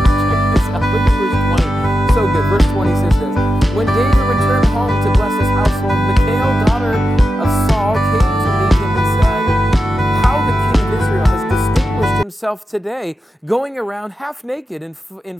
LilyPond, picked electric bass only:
\new Staff \with { instrumentName = "Picked electric bass" } { \clef bass \time 4/4 \key d \mixolydian \tempo 4 = 118 g,,8 g,,8 r8 g,,8. r16 g,,8 r8 g,,8 | g,,8 g,,8 r8 g,,8. r16 g,,8 g,,8 g,,8 | g,,8 g,,8 r8 g,,8. r16 g,,8 r8 g,,8 | g,,8 g,,8 r8 g,,8. r16 g,,8 r8 g,,8 |
g,,8 g,,8 g,,8 g,,8. r16 g,,8 g,,8 g,,8 | g,,8 g,,8 r8 g,,8. r16 g,,8 r8 g,,8 | }